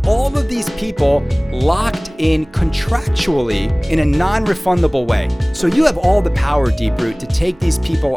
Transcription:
0.03 analog synth bass F#1, upright piano F#3 A3 C#4 E4 G#4, kick, closed hi-hat, sleigh bells
0.25 closed hi-hat
0.35 vibraphone A4, kick, closed hi-hat, sleigh bells
0.55 upright piano F#3 A3 C#4 E4 G#4
0.66 vibraphone B4, snare, closed hi-hat, sleigh bells
0.86 analog synth bass E1
0.96 analog synth bass E1, upright piano F#3 A3 C#4 E4 G#4, vibraphone B4, kick, closed hi-hat, sleigh bells
1.30 vibraphone C#5, kick, closed hi-hat, sleigh bells
1.49 vibraphone C#5
1.61 vibraphone D#5, kick, closed hi-hat, sleigh bells
1.81 upright piano F#3 A3 C#4 E4 G#4
1.93 vibraphone E5, snare, closed hi-hat, sleigh bells
2.24 kick, closed hi-hat, sleigh bells
2.56 analog synth bass F#1, upright piano F#3 A3 C#4 E4 G#4, kick, closed hi-hat, sleigh bells
2.77 closed hi-hat
2.86 vibraphone A4, kick, closed hi-hat, sleigh bells
3.07 upright piano F#3 A3 C#4 E4 G#4, kick
3.18 vibraphone B4, snare, closed hi-hat, sleigh bells
3.39 analog synth bass E1
3.50 analog synth bass E1, upright piano F#3 A3 C#4 E4 G#4, vibraphone B4, closed hi-hat, sleigh bells
3.69 kick
3.82 vibraphone C#5, closed hi-hat, sleigh bells
4.02 vibraphone C#5, kick
4.12 upright piano F#3 A3 C#4 E4 A4, vibraphone A4, closed hi-hat, sleigh bells
4.46 snare, closed hi-hat, sleigh bells
4.77 kick, closed hi-hat, sleigh bells
5.09 analog synth bass B1, upright piano F#3 B3 C#4 E4 A4, kick, closed hi-hat, sleigh bells
5.30 closed hi-hat
5.40 vibraphone A4, kick, closed hi-hat, sleigh bells
5.59 upright piano F#3 B3 C#4 E4 A4
5.71 vibraphone B4, snare, closed hi-hat, sleigh bells
5.91 analog synth bass A1
6.03 analog synth bass A1, upright piano F#3 B3 C#4 E4 A4, vibraphone B4, kick, closed hi-hat, sleigh bells
6.35 vibraphone C#5, kick, closed hi-hat, sleigh bells
6.55 vibraphone C#5
6.66 vibraphone D#5, kick, closed hi-hat, sleigh bells
6.85 upright piano F#3 B3 C#4 E4 A4
6.99 vibraphone E5, snare, closed hi-hat, sleigh bells
7.30 kick, closed hi-hat, sleigh bells
7.61 analog synth bass B1, upright piano F#3 B3 C#4 E4 A4, kick, closed hi-hat, sleigh bells
7.83 closed hi-hat
7.93 vibraphone A4, kick, closed hi-hat, sleigh bells

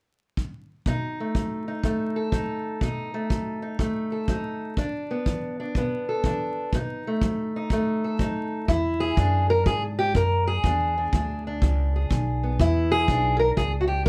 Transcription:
0.37 kick
0.86 steel-string acoustic guitar B2 D#4, kick
1.20 steel-string acoustic guitar A3
1.35 steel-string acoustic guitar F#3, kick
1.68 steel-string acoustic guitar D#4
1.83 steel-string acoustic guitar F#2 A3, kick
2.16 steel-string acoustic guitar A4
2.32 steel-string acoustic guitar F#3 D#4, kick
2.81 steel-string acoustic guitar B2 D#4, kick
3.14 steel-string acoustic guitar A3
3.30 steel-string acoustic guitar F#3, kick
3.62 steel-string acoustic guitar D#4
3.79 steel-string acoustic guitar F#2 A3, kick
4.12 steel-string acoustic guitar A4
4.28 steel-string acoustic guitar F#3 D#4, kick
4.77 steel-string acoustic guitar E2 D4, kick
5.11 steel-string acoustic guitar B3
5.26 steel-string acoustic guitar E3, kick
5.60 steel-string acoustic guitar D4
5.75 steel-string acoustic guitar B2 B3, kick
6.09 steel-string acoustic guitar A4
6.24 steel-string acoustic guitar E3 D4, kick
6.73 steel-string acoustic guitar B2 D#4, kick
7.07 steel-string acoustic guitar A3
7.21 steel-string acoustic guitar F#3, kick
7.56 steel-string acoustic guitar D#4
7.70 steel-string acoustic guitar F#2 A3, kick
8.04 steel-string acoustic guitar A4
8.19 steel-string acoustic guitar F#3 D#4, kick
8.68 upright bass E2, steel-string acoustic guitar E2 E4, kick
9.00 steel-string acoustic guitar G#4
9.17 steel-string acoustic guitar E2 D4, upright bass F#2, kick
9.50 steel-string acoustic guitar A#4
9.66 steel-string acoustic guitar E2 G#4, upright bass G#2, kick
9.99 steel-string acoustic guitar G4
10.14 steel-string acoustic guitar E2 A#4, upright bass F#2, kick
10.47 steel-string acoustic guitar G#4
10.63 upright bass E2, steel-string acoustic guitar E2 D4, kick
10.98 steel-string acoustic guitar D4
11.13 upright bass D2, steel-string acoustic guitar E2 D4, kick
11.47 steel-string acoustic guitar D4
11.62 upright bass C#2, steel-string acoustic guitar E2, kick
11.96 steel-string acoustic guitar G#4
12.10 upright bass B1, steel-string acoustic guitar E2, kick
12.43 steel-string acoustic guitar B3
12.59 upright bass E2, steel-string acoustic guitar E2 E4, kick
12.92 steel-string acoustic guitar G#4
13.08 upright bass B1, steel-string acoustic guitar E2 D4, kick
13.39 steel-string acoustic guitar A#4
13.57 upright bass C#2, steel-string acoustic guitar E2 G#4, kick
13.81 steel-string acoustic guitar F#4
13.88 steel-string acoustic guitar G4

